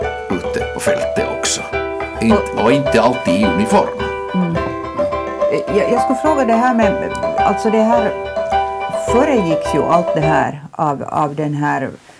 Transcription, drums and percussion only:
0.01 bombo low
0.30 bombo rim, bombo low
0.45 bombo low
0.59 bombo low
0.87 bombo rim
1.02 bombo low
1.16 bombo low
1.44 bombo rim, bombo low
1.72 bombo low
2.00 bombo rim, bombo low
2.14 bombo low
2.29 bombo low
2.58 bombo low
2.86 bombo low
3.42 bombo low
3.71 bombo low
3.99 bombo low
4.55 bombo low
4.84 bombo low
5.12 bombo low
5.68 bombo low
5.96 bombo low
6.25 bombo low
6.53 bombo rim
6.82 bombo low
7.11 bombo low
7.39 bombo low
7.95 bombo low
8.23 bombo low
8.51 bombo low
9.08 bombo low
9.36 bombo low
9.65 bombo low
10.21 bombo low

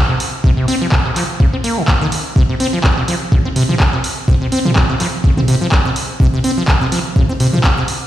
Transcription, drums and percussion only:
0.20 open hi-hat
0.44 kick
0.68 open hi-hat
0.92 kick, clap
1.16 clap, open hi-hat
1.40 kick
1.64 open hi-hat
1.88 kick, clap
2.12 open hi-hat
2.36 kick
2.60 open hi-hat
2.84 kick, clap
3.08 open hi-hat
3.32 kick, mid tom
3.56 open hi-hat
3.69 mid tom
3.80 kick, clap
4.04 open hi-hat
4.28 kick
4.52 open hi-hat
4.65 mid tom
4.76 kick, clap, mid tom
5.00 clap, open hi-hat
5.24 kick
5.37 mid tom
5.48 open hi-hat
5.72 kick, clap
5.96 open hi-hat
6.20 kick
6.44 open hi-hat
6.68 kick, clap
6.92 open hi-hat
7.16 kick, mid tom
7.40 open hi-hat
7.53 mid tom
7.64 kick, clap
7.88 open hi-hat

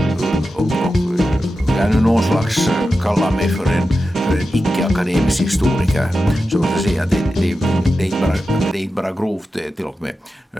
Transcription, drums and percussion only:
0.09 snare, shekere
0.18 closed hi-hat, low conga, shekere
0.33 snare, high conga, shekere
0.43 snare, closed hi-hat, claves, shekere
0.59 shekere
0.69 closed hi-hat, high conga, low conga, shekere
0.84 shekere
0.95 kick, closed hi-hat, claves, shekere
1.07 shekere
1.17 snare, closed hi-hat, high conga, claves, shekere
1.32 kick, shekere
1.42 closed hi-hat, high conga, shekere
1.56 high conga, claves, shekere
1.67 kick, closed hi-hat, low conga, shekere
1.80 shekere
1.91 kick, closed hi-hat, claves, shekere
2.06 closed hi-hat, high conga, shekere
2.17 snare, closed hi-hat, shekere
2.30 snare, high conga, shekere
2.41 closed hi-hat, low conga, claves, shekere
2.55 closed hi-hat, shekere
2.66 closed hi-hat, high conga, low conga, shekere
2.80 closed hi-hat, shekere
2.91 kick, closed hi-hat, claves, shekere
3.05 shekere
3.16 snare, closed hi-hat, high conga, claves, shekere
3.30 kick, shekere
3.41 closed hi-hat, high conga, shekere
3.54 closed hi-hat, high conga, claves, shekere
3.65 kick, closed hi-hat, high conga, low conga, shekere
3.78 closed hi-hat, high conga, shekere
3.91 kick, closed hi-hat, claves, shekere
4.04 high conga, shekere
4.15 snare, closed hi-hat, low conga, shekere
4.29 snare, high conga, shekere
4.40 closed hi-hat, low conga, claves, shekere
4.55 shekere
4.65 closed hi-hat, high conga, low conga, shekere
4.78 snare, shekere
4.89 kick, closed hi-hat, claves, shekere
5.03 shekere
5.14 snare, closed hi-hat, high conga, claves, shekere
5.27 kick, shekere
5.39 closed hi-hat, high conga, shekere
5.52 high conga, claves, shekere
5.63 kick, closed hi-hat, low conga, shekere
5.77 high conga, shekere
5.88 kick, closed hi-hat, claves, shekere
6.02 closed hi-hat, high conga, shekere
6.12 snare, closed hi-hat, shekere
6.26 kick, high conga, shekere
6.36 closed hi-hat, claves, shekere
6.51 closed hi-hat, shekere
6.62 open hi-hat, high conga, low conga, shekere
6.76 closed hi-hat, shekere
6.87 kick, snare, closed hi-hat, claves, shekere
7.00 shekere
7.11 kick, snare, closed hi-hat, high conga, claves, shekere
7.25 kick, shekere
7.35 snare, closed hi-hat, high conga, shekere
7.50 closed hi-hat, high conga, claves, shekere
7.61 open hi-hat, high conga, low conga, shekere
7.74 closed hi-hat, high conga, shekere
7.85 kick, closed hi-hat, claves, shekere
7.99 high conga, shekere
8.10 closed hi-hat, shekere
8.24 high conga, shekere
8.34 snare, closed hi-hat, claves, shekere
8.50 shekere
8.59 closed hi-hat, high conga, low conga, shekere

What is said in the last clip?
och, och jag är någon slags, kallar mig för en, för en icke-akademisk historiker, så måste jag säga att det, det, det, är inte bara, det är inte bara grovt, det är till och med